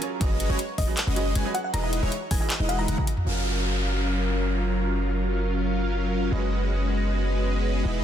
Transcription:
Already playing: fm electric piano A#5
0.01 grand piano F#3 C#4 F4 G#4 C#5, closed hi-hat
0.20 808-style bass F#1, grand piano F#3 F#4 G#4 B4 C#5 D#5, supersaw synth G#3 C#4 F#4 B4 D#5, digital synth lead D#5, kick, closed hi-hat
0.40 closed hi-hat
0.49 808-style bass F#1, grand piano F#3 F#4 G#4 B4 C#5 D#5, supersaw synth G#3 C#4 F#4 B4 C#5, digital synth lead C#5
0.59 closed hi-hat
0.78 808-style bass F#1, supersaw synth G#3 C#4 F#4 B4 D#5, digital synth lead D#5, fm electric piano D#5, kick, open hi-hat
0.87 grand piano F#3 F#4 G#4 B4 C#5 D#5
0.97 clap, closed hi-hat
1.07 808-style bass F#1, supersaw synth G#3 C#4 F#4 B4 D#5, digital synth lead D#5
1.15 grand piano F#3 F#4 G#4 B4 C#5 D#5, closed hi-hat
1.35 808-style bass F#1, supersaw synth G#3 C#4 F#4 B4 G#5, digital synth lead G#5, closed hi-hat
1.44 grand piano F#3 F#4 G#4 B4 C#5 D#5
1.54 grand piano F#3 F#4 G#4 B4 C#5 F#5, fm electric piano F#5, closed hi-hat
1.64 fm electric piano F#5
1.73 808-style bass E1, grand piano E3 E4 F#4 G#4 D#5, supersaw synth G#3 D#4 E4 B4 D#5, digital synth lead D#5, fm electric piano A#5, closed hi-hat
1.84 fm electric piano A#5
1.93 closed hi-hat
2.02 808-style bass E1, grand piano E3 E4 F#4 G#4 D#5, supersaw synth G#3 D#4 E4 B4 C#5, digital synth lead C#5
2.12 closed hi-hat
2.31 808-style bass E1, supersaw synth G#3 D#4 E4 B4 D#5, digital synth lead D#5, fm electric piano G#5, kick, open hi-hat
2.40 grand piano E3 E4 F#4 G#4 D#5, fm electric piano G#5
2.50 clap, closed hi-hat
2.60 808-style bass E1, supersaw synth G#3 D#4 E4 B4 D#5, digital synth lead D#5
2.68 grand piano E3 E4 F#4 G#4 D#5, fm electric piano F#5, closed hi-hat
2.78 grand piano E3 E4 F#4 G#4 F#5, fm electric piano A#5
2.88 808-style bass E1, supersaw synth G#3 D#4 E4 B4 F#5, digital synth lead F#5, closed hi-hat, high tom
2.97 grand piano E3 E4 F#4 G#4 D#5, kick, high tom
3.07 closed hi-hat
3.17 mid tom
3.25 808-style bass F#1, grand piano F#3 C#4 F4 G#4, analog synth pad F#3 C#4 F4 A#4, supersaw synth F#3 C#4 F4 A#4 F5, crash, downlifter
3.29 grand piano A#4
3.84 open hi-hat
5.37 open hi-hat
6.30 808-style bass F#1, grand piano F#3 F#4 G#4 B4 C#5 D#5, supersaw synth G#3 C#4 F#4 B4 D#5, analog synth pad G#3 B3 D#5
6.90 open hi-hat
7.83 808-style bass E1, grand piano E3 B3 F#4 G#4, analog synth pad E3 G#4, supersaw synth G#3 D#4 E4 B4 D#5
7.87 grand piano D#5

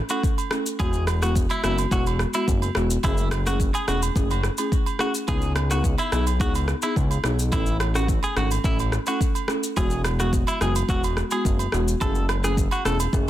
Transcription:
0.09 marimba A3 C#4 E4 A4, clean electric guitar F#4, high agogo, shaker
0.23 kick, shaker
0.38 high agogo, shaker
0.51 marimba A3 C#4 E4 A4, cross-stick, shaker
0.66 shaker
0.79 analog synth bass E1, marimba G#3 B3 E4 F#4, clean electric guitar G#4, kick, high agogo, shaker
0.93 shaker
1.07 cross-stick, high agogo, shaker
1.22 marimba G#3 B3 E4 F#4, clean electric guitar F#4, cross-stick, shaker
1.36 kick, shaker
1.50 clean electric guitar E4, high agogo, shaker
1.63 analog synth bass F#1, marimba G#3 B3 E4 F#4, clean electric guitar E4, cross-stick, shaker
1.78 high agogo, shaker
1.91 analog synth bass E1, marimba G#3 B3 E4 F#4, clean electric guitar F#4, kick, shaker
2.06 high agogo, shaker
2.19 cross-stick, shaker
2.33 marimba G#3 B3 E4 F#4, clean electric guitar E4, high agogo, shaker
2.48 analog synth bass F#1, kick, shaker
2.62 high agogo, shaker
2.75 analog synth bass E1, marimba G#3 B3 E4 F#4, cross-stick, shaker
2.90 shaker
3.03 analog synth bass F#1, marimba A3 C#4 E4 G#4, clean electric guitar E4, kick, high agogo, shaker
3.17 shaker
3.31 cross-stick, high agogo, shaker
3.46 marimba A3 C#4 E4 G#4, clean electric guitar F#4, cross-stick, shaker
3.60 kick, shaker
3.74 clean electric guitar G#4, high agogo, shaker
3.88 analog synth bass E1, marimba A3 C#4 E4 G#4, clean electric guitar F#4, cross-stick, shaker
4.03 high agogo, shaker
4.16 analog synth bass F#1, marimba A3 C#4 E4 G#4, kick, shaker
4.30 high agogo, shaker
4.43 cross-stick, shaker
4.58 marimba A3 C#4 E4 G#4, high agogo, shaker
4.72 kick, shaker
4.86 high agogo, shaker
4.99 marimba A3 C#4 E4 G#4, clean electric guitar F#4, cross-stick, shaker
5.15 shaker
5.28 analog synth bass C#2, marimba B3 D#4 E4 G#4, clean electric guitar G#4, kick, high agogo, shaker
5.42 shaker
5.56 cross-stick, high agogo, shaker
5.70 marimba B3 D#4 E4 G#4, clean electric guitar F#4, cross-stick, shaker
5.84 kick, shaker
5.98 clean electric guitar E4, high agogo, shaker
6.12 analog synth bass B1, marimba B3 D#4 E4 G#4, clean electric guitar E4, cross-stick, shaker
6.27 high agogo, shaker
6.40 analog synth bass C#2, marimba B3 D#4 E4 G#4, clean electric guitar F#4, kick, shaker
6.55 high agogo, shaker
6.68 cross-stick, shaker
6.82 marimba B3 D#4 E4 G#4, clean electric guitar E4, high agogo, shaker
6.96 analog synth bass C#2, kick, shaker
7.11 high agogo, shaker
7.24 analog synth bass B1, marimba B3 D#4 E4 G#4, cross-stick, shaker
7.39 shaker
7.52 analog synth bass A1, marimba A3 C#4 E4 A4, clean electric guitar E4, kick, high agogo, shaker
7.66 shaker
7.80 cross-stick, high agogo, shaker
7.95 marimba A3 C#4 E4 A4, clean electric guitar F#4, cross-stick, shaker
8.08 kick, shaker
8.23 clean electric guitar G#4, high agogo, shaker
8.36 analog synth bass G#1, marimba A3 C#4 E4 A4, clean electric guitar F#4, cross-stick, shaker
8.51 high agogo, shaker
8.64 analog synth bass A1, marimba A3 C#4 E4 A4, clean electric guitar E4, kick, shaker
8.79 high agogo, shaker
8.92 cross-stick, shaker
9.06 marimba A3 C#4 E4 A4, clean electric guitar F#4, high agogo, shaker
9.21 kick, shaker
9.35 high agogo, shaker
9.48 marimba A3 C#4 E4 A4, cross-stick, shaker
9.63 shaker
9.77 analog synth bass E1, marimba G#3 B3 E4 F#4, clean electric guitar G#4, kick, high agogo, shaker
9.90 shaker
10.04 cross-stick, high agogo, shaker
10.19 marimba G#3 B3 E4 F#4, clean electric guitar F#4, cross-stick, shaker
10.33 kick, shaker
10.47 clean electric guitar E4, high agogo, shaker
10.61 analog synth bass F#1, marimba G#3 B3 E4 F#4, clean electric guitar G#4, cross-stick, shaker
10.76 high agogo, shaker
10.89 analog synth bass E1, marimba G#3 B3 E4 F#4, clean electric guitar F#4, kick, shaker
11.04 high agogo, shaker
11.17 cross-stick, shaker
11.31 marimba G#3 B3 E4 F#4, clean electric guitar G#4, high agogo, shaker
11.45 analog synth bass F#1, kick, shaker
11.59 high agogo, shaker
11.72 analog synth bass E1, marimba G#3 B3 E4 F#4, cross-stick, shaker
11.88 shaker
12.01 analog synth bass F#1, marimba A3 C#4 E4 G#4, clean electric guitar A4, kick, high agogo, shaker
12.15 shaker
12.29 cross-stick, high agogo, shaker
12.43 marimba A3 C#4 E4 G#4, clean electric guitar G#4, cross-stick, shaker
12.57 kick, shaker
12.71 clean electric guitar F#4, high agogo, shaker
12.85 analog synth bass E1, marimba A3 C#4 E4 G#4, clean electric guitar A4, cross-stick, shaker
13.00 high agogo, shaker
13.13 analog synth bass F#1, marimba A3 C#4 E4 G#4, kick, shaker

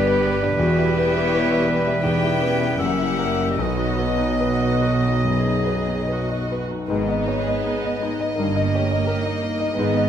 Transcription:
Already playing: double bass section G1, cello section G2, grand piano G2 D4 B4, french horn section G3 B4, bassoon G3, viola section B3 G4, clarinet G4, violin section B4 D5, oboe B4
0.07 grand piano D5
0.27 grand piano B4
0.43 grand piano D4
0.57 double bass section E1, cello section E2, grand piano E2, french horn section G3 B4, viola section B3 G4, clarinet F#4, violin section B4 E5
0.78 grand piano E4
0.94 clarinet E4
0.98 grand piano B4
1.17 grand piano E4
1.28 violin section C#5
1.34 grand piano B4
1.51 grand piano E5
1.65 violin section B4, grand piano B4
1.87 grand piano E4
2.02 grand piano E2, french horn section G3 B4, viola section B3 G4, clarinet D#4, violin section E5 G5
2.23 grand piano E4
2.40 clarinet C#4, grand piano B4
2.60 grand piano E4
2.77 double bass section F#1, cello section F#2, grand piano F#2, french horn section G3 A#4, viola section A#3 G4, oboe E5, violin section E5 F#5
2.98 grand piano E4
3.19 grand piano A#4
3.40 grand piano E4
3.59 grand piano B1, double bass section B1, cello section B2, french horn section D#3 B4, bassoon F#3, clarinet B3, viola section B3 F#4, violin section D#5, oboe D#5
3.77 grand piano D#4
3.98 grand piano B4
4.18 grand piano D#4
4.40 viola section F#4, grand piano B4
4.60 grand piano D#5
4.82 grand piano B4
5.04 grand piano D#4
5.24 grand piano F#2, viola section G#4
5.46 grand piano D#4
5.65 grand piano B4
5.88 grand piano D#4
6.07 viola section F#4, grand piano B4
6.30 grand piano D#5
6.52 grand piano B4
6.71 grand piano D#4
6.88 double bass section G#1, cello section G#2, grand piano G#2, french horn section D#3 B4, violin section G#3 D#5, viola section B3
7.07 violin section B3, grand piano D#5
7.25 violin section D#4, grand piano C#5
7.44 violin section G#4, grand piano D#5
7.63 violin section D#4, grand piano G#4
7.82 violin section B3, grand piano D#5
8.00 violin section G#3, grand piano D#4
8.18 violin section B3, grand piano D#5
8.35 double bass section G1, cello section G2, grand piano G2, french horn section D#3 A#4, violin section A#3
8.39 viola section A#3
8.52 violin section D#4
8.56 grand piano D#5
8.71 violin section G4, grand piano C#5
8.88 violin section A#4, grand piano D#5
9.06 violin section G4, grand piano A#4
9.22 violin section D#4, grand piano D#5
9.41 violin section A#3, grand piano D#4
9.59 violin section D#4, grand piano D#5
9.73 double bass section G#1, cello section G#2, french horn section D#3 B4, violin section G#3
9.78 grand piano G#2, viola section B3
9.94 violin section B3, grand piano D#5

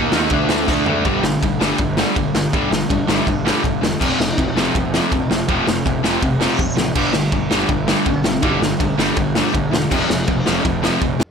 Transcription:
Already playing: picked electric bass D#2, distorted electric guitar D#3 A#3 D#4
0.12 picked electric bass D#2, distorted electric guitar D#3 A#3 D#4, snare
0.30 picked electric bass D2, distorted electric guitar D3 A3 D4, kick, ride
0.49 picked electric bass D2, distorted electric guitar D3 A3 D4, snare
0.67 picked electric bass D2, distorted electric guitar D3 A3 D4, kick, snare
0.86 picked electric bass D2, distorted electric guitar D3 A3 D4, floor tom
1.05 picked electric bass G1, distorted electric guitar G2 D3 G3, kick, ride
1.23 picked electric bass G1, distorted electric guitar G2 D3, snare
1.42 picked electric bass G1, distorted electric guitar G2 D3, kick, ride
1.59 picked electric bass G1, distorted electric guitar G2 D3 G3, snare
1.78 picked electric bass G1, distorted electric guitar G2 D3, kick, ride
1.97 distorted electric guitar G2 D3 G3, snare
2.16 picked electric bass G1, distorted electric guitar G2 D3, kick, ride
2.33 picked electric bass G1, distorted electric guitar G2 D3, snare
2.53 picked electric bass G1, distorted electric guitar G2 D3 G3, kick, ride
2.71 picked electric bass G1, distorted electric guitar G2 D3, snare
2.90 picked electric bass G1, distorted electric guitar G2 D3, kick, ride
3.08 picked electric bass G1, distorted electric guitar G2 D3 G3, snare
3.27 picked electric bass G1, distorted electric guitar G2 D3, kick, ride
3.45 distorted electric guitar G2 D3 G3, snare
3.64 picked electric bass G1, distorted electric guitar G2 D3, kick, ride
3.81 picked electric bass E1, distorted electric guitar G2 D3, snare
3.99 picked electric bass F1, distorted electric guitar F2 C3 F3, kick, crash
4.18 picked electric bass F1, distorted electric guitar F2 C3, snare
4.38 picked electric bass F1, distorted electric guitar F2 C3, kick, ride
4.56 picked electric bass F1, distorted electric guitar F2 C3 F3, snare
4.75 picked electric bass F1, distorted electric guitar F2 C3, kick, ride
4.94 distorted electric guitar F2 C3 F3, snare
5.12 picked electric bass F1, distorted electric guitar F2 C3, kick, ride
5.31 picked electric bass F1, distorted electric guitar F2 C3, snare
5.48 picked electric bass F1, distorted electric guitar F2 C3 F3, kick, ride
5.66 picked electric bass F1, distorted electric guitar F2 C3, snare
5.85 picked electric bass F1, distorted electric guitar F2 C3, kick, ride
6.03 picked electric bass F1, distorted electric guitar F2 C3 F3, snare
6.22 picked electric bass F1, distorted electric guitar F2 C3, kick, ride
6.40 distorted electric guitar F2 C3 F3, snare
6.59 picked electric bass F1, distorted electric guitar F2 C3, kick, ride
6.77 picked electric bass A1, distorted electric guitar F2 C3, snare
6.95 picked electric bass G1, distorted electric guitar G2 D3 G3, kick, crash
7.13 picked electric bass G1, distorted electric guitar G2 D3, snare
7.32 picked electric bass G1, distorted electric guitar G2 D3, kick, ride
7.51 picked electric bass G1, distorted electric guitar G2 D3 G3, snare
7.69 picked electric bass G1, distorted electric guitar G2 D3, kick, ride
7.87 distorted electric guitar G2 D3 G3, snare
8.06 picked electric bass G1, distorted electric guitar G2 D3, kick, ride
8.24 picked electric bass G1, distorted electric guitar G2 D3, snare
8.42 picked electric bass G1, distorted electric guitar G2 D3 G3, kick, ride
8.60 picked electric bass G1, distorted electric guitar G2 D3, snare
8.80 picked electric bass G1, distorted electric guitar G2 D3, kick, ride
8.98 picked electric bass G1, distorted electric guitar G2 D3 G3, snare
9.16 picked electric bass G1, distorted electric guitar G2 D3, kick, ride
9.35 distorted electric guitar G2 D3 G3, snare
9.53 picked electric bass G1, distorted electric guitar G2 D3, kick, ride
9.72 picked electric bass E1, distorted electric guitar G2 D3, snare
9.90 picked electric bass F1, distorted electric guitar F2 C3 F3, kick, crash
10.08 picked electric bass F1, distorted electric guitar F2 C3, snare
10.27 picked electric bass F1, distorted electric guitar F2 C3, kick, ride
10.46 picked electric bass F1, distorted electric guitar F2 C3 F3, snare
10.64 picked electric bass F1, distorted electric guitar F2 C3, kick, ride
10.82 distorted electric guitar F2 C3 F3, snare
11.00 picked electric bass F1, distorted electric guitar F2 C3, kick, ride
11.19 picked electric bass F1, distorted electric guitar F2 C3

